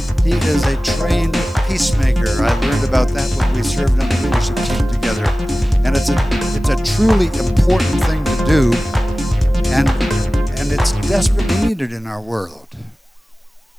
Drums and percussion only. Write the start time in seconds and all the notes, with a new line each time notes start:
0.08 closed hi-hat
0.18 kick, closed hi-hat
0.31 snare, closed hi-hat
0.41 snare, closed hi-hat, open hi-hat
0.54 snare, closed hi-hat, high conga
0.64 kick, snare, clap, closed hi-hat
0.87 snare, closed hi-hat, open hi-hat
1.01 closed hi-hat
1.10 kick, closed hi-hat, high conga
1.24 closed hi-hat
1.33 snare, closed hi-hat, open hi-hat
1.57 kick, snare, clap, closed hi-hat
1.70 closed hi-hat
1.80 closed hi-hat, open hi-hat, high conga
1.93 kick, snare, closed hi-hat
2.03 kick, closed hi-hat
2.16 closed hi-hat
2.26 closed hi-hat, open hi-hat
2.39 closed hi-hat, high conga
2.49 kick, snare, clap, closed hi-hat
2.62 snare
2.72 cross-stick, closed hi-hat, open hi-hat
2.85 closed hi-hat
2.95 kick, closed hi-hat, high conga
3.08 closed hi-hat
3.18 closed hi-hat, open hi-hat
3.41 kick, snare, clap, closed hi-hat
3.54 closed hi-hat
3.65 closed hi-hat, open hi-hat, high conga
3.78 closed hi-hat
3.88 kick, closed hi-hat
4.01 snare, closed hi-hat
4.11 snare, closed hi-hat, open hi-hat
4.24 snare, closed hi-hat, high conga
4.34 kick, snare, clap, closed hi-hat
4.57 snare, closed hi-hat, open hi-hat
4.63 snare, closed hi-hat
4.70 snare, closed hi-hat
4.75 snare, closed hi-hat
4.80 kick, closed hi-hat, high conga
4.93 closed hi-hat
5.03 snare, closed hi-hat, open hi-hat
5.26 kick, snare, clap, closed hi-hat
5.39 closed hi-hat
5.49 closed hi-hat, open hi-hat, high conga
5.62 kick, snare, closed hi-hat
5.72 kick, closed hi-hat
5.85 closed hi-hat
5.95 closed hi-hat, open hi-hat
6.08 closed hi-hat, high conga
6.18 kick, snare, clap, closed hi-hat
6.31 snare, closed hi-hat
6.41 cross-stick, closed hi-hat, open hi-hat
6.54 closed hi-hat
6.64 kick, closed hi-hat, high conga
6.78 closed hi-hat
6.87 closed hi-hat, open hi-hat
7.10 kick, snare, clap, closed hi-hat
7.24 closed hi-hat
7.34 closed hi-hat, open hi-hat, high conga
7.47 closed hi-hat
7.57 kick, closed hi-hat
7.70 snare, closed hi-hat
7.80 snare, closed hi-hat, open hi-hat
7.93 snare, high conga
8.03 kick, snare, clap, closed hi-hat
8.26 snare, closed hi-hat, open hi-hat
8.39 closed hi-hat
8.49 kick, closed hi-hat, high conga
8.62 closed hi-hat
8.72 snare, closed hi-hat, open hi-hat
8.95 kick, snare, clap, closed hi-hat
9.08 closed hi-hat
9.18 closed hi-hat, open hi-hat, high conga
9.31 kick, snare, closed hi-hat
9.41 kick, closed hi-hat
9.55 closed hi-hat
9.64 closed hi-hat, open hi-hat
9.78 closed hi-hat, high conga
9.88 kick, snare, clap, closed hi-hat
10.01 snare
10.11 cross-stick, closed hi-hat, open hi-hat
10.24 closed hi-hat
10.34 kick, closed hi-hat, high conga
10.47 closed hi-hat
10.57 closed hi-hat, open hi-hat
10.80 kick, snare, clap, closed hi-hat
10.93 closed hi-hat
11.03 closed hi-hat, open hi-hat, high conga
11.16 closed hi-hat
11.26 kick, closed hi-hat
11.39 snare, closed hi-hat
11.49 snare, closed hi-hat, open hi-hat
11.62 snare, closed hi-hat, high conga